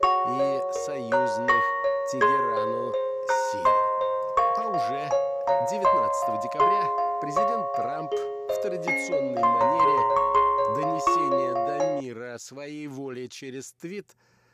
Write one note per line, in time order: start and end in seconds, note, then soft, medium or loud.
0.03 2.16 F#4 medium
0.03 1.08 F#5 loud
0.03 1.08 C#6 loud
0.39 0.97 C#5 medium
0.76 1.33 A#4 medium
1.12 1.70 C#5 medium
1.12 1.46 A#5 medium
1.12 1.46 F#6 loud
1.48 2.06 A#4 medium
1.48 2.17 C#6 loud
1.48 2.18 A#6 loud
1.84 2.20 C#5 medium
2.21 4.34 G#4 medium
2.21 3.26 C6 medium
2.21 3.25 G#6 loud
2.57 2.92 C5 medium
2.94 3.28 C5 medium
3.29 3.64 C5 medium
3.29 3.63 A#5 medium
3.29 3.64 F#6 loud
3.65 4.00 C5 medium
3.65 4.34 D#5 medium
3.65 4.35 C6 loud
4.01 4.37 C5 medium
4.37 6.56 A#4 medium
4.37 4.73 F5 medium
4.37 5.07 C#6 loud
4.74 5.32 F5 medium
5.11 5.45 C#5 medium
5.11 5.46 G#5 medium
5.47 5.82 C#5 soft
5.47 6.07 F5 soft
5.47 5.83 A#5 medium
5.84 6.45 C#5 soft
5.84 6.57 D#5 medium
5.84 6.57 C6 medium
6.22 6.60 F5 soft
6.60 8.08 G#4 medium
6.60 6.97 F5 medium
6.60 7.33 C6 loud
6.98 7.36 F5 soft
7.36 7.97 C#5 soft
7.36 7.73 F5 soft
7.36 8.09 C#6 medium
7.74 8.12 F5 soft
8.12 8.85 G#4 medium
8.49 8.83 C5 soft
8.49 8.83 D#5 soft
8.88 11.03 C#4 medium
8.88 9.41 G#5 loud
9.12 9.51 C#5 medium
9.37 9.76 F5 medium
9.43 9.61 C6 medium
9.61 10.00 C#5 soft
9.61 9.79 A#5 loud
9.80 9.98 C6 medium
9.85 10.24 G#4 soft
9.98 10.16 A#5 medium
10.10 10.49 C#5 soft
10.16 10.34 C#6 medium
10.34 10.73 G#4 soft
10.34 11.04 C6 loud
10.58 10.97 C#5 soft
10.83 11.07 F5 soft
11.07 12.00 F4 medium
11.07 11.77 C#6 loud
11.31 11.70 C#5 soft
11.55 11.95 F5 medium
11.80 12.00 C#5 soft
11.80 12.00 G#5 medium